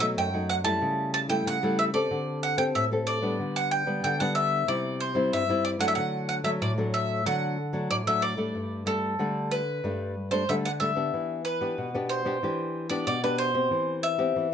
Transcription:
Already playing: B2
0.00 F#3 A3 D#4 E5
0.17 F#2 G5
0.34 F#3 A3 D#4
0.49 F#5
0.64 G3 A3 E4 A5
0.82 C#3
1.14 A5
1.29 G3 A3 E4 G5
1.46 C#3 F#5
1.63 G3 A3 E4
1.79 E5
1.93 C4 G4 A4 D5
2.11 D3
2.43 F#5
2.57 C4 G4 A4 G5
2.75 A2 E5
2.92 C4 G4 A4
3.07 D5
3.22 G3 B3 D4
3.39 D3
3.56 F#5
3.71 G5
3.86 G3 B3 D4
4.04 D3 G5
4.20 G3 B3 D4 F#5
4.35 E5
4.68 C3 G3 C4 E4 D5
5.00 C5
5.15 G3 C4 E4
5.33 G2 E5
5.49 G3 C4 E4
5.65 D5
5.79 F#3 A3 D4 F#5
5.88 E5
5.95 D3 F#5
6.29 F#5
6.44 F#3 A3 D4 E5
6.61 A2 D5
6.78 F#3 A3 D4
6.94 E5
7.26 D3 F#3 A3 D4 F#5
7.73 F#3 A3 D4
7.91 A2 D5
8.07 F#3 A3 D4 E5
8.22 D5
8.37 G3 A3 D4
8.55 G2
8.86 G3 A3 D4 A4
9.19 D3 G3 A3 D4
9.51 B4
9.84 G2 G3 A3 D4
10.31 G3 A3 D4 C5
10.49 D3 G3 A3 D4 E5
10.65 F#5
10.80 G3 A3 D4 E5
10.96 B3 D4 G4
11.14 E3
11.45 B4
11.61 B3 D4 G4
11.78 B2
11.94 B3 D4 G4
12.09 C5
12.25 B3 D4 G4
12.43 E3 D4 G4
12.90 B3 D4 G4 D5
13.07 B2 D5
13.24 B3 D4 G4 B4
13.38 C5
13.54 C4 G4
13.71 E3
14.03 E5
14.18 B3 C4 G4
14.36 E3

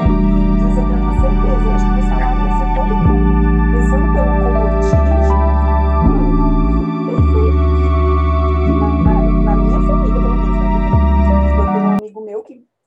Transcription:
Already playing: G3
0.01 E1 E3 G3
0.05 A3 D4 F#5 A5 D6
0.10 F#4
0.80 G1
1.18 E1
3.01 E3 G3
3.05 A1 A3 D4 G4 E5
3.10 G4
4.18 D5
4.55 E5
4.93 C#2 E5
5.11 G5
5.30 B5
5.68 A5
6.01 E3 A3 F#4 E5 C#6
6.06 D1 C#4 D4
6.10 F#4
6.62 A1
7.18 D2
8.66 E3 A3 C#4 D4
8.70 F#4
9.01 E3 G3
9.05 F#1 G3 A#3 D4 A#5
9.09 F#4
10.93 C#2
11.30 D5
11.68 F#5

